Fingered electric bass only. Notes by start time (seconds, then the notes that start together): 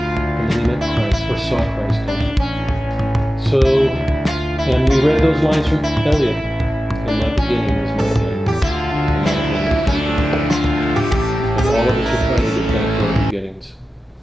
Already playing: D2
1.11 A1
1.42 A1
2.37 A1
3.62 D2
3.93 D2
4.87 D2
6.13 A1
6.43 A1
7.38 A1
8.31 G2
8.47 E2
8.62 D2
8.94 D2
9.88 D2
11.13 A1
11.43 A1
12.38 A1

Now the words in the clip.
and then he met Christ, or saw Christ. And so, and we read those lines from Eliot In my beginning is my end, and my end is my beginning. That all of us are trying to get back to our beginnings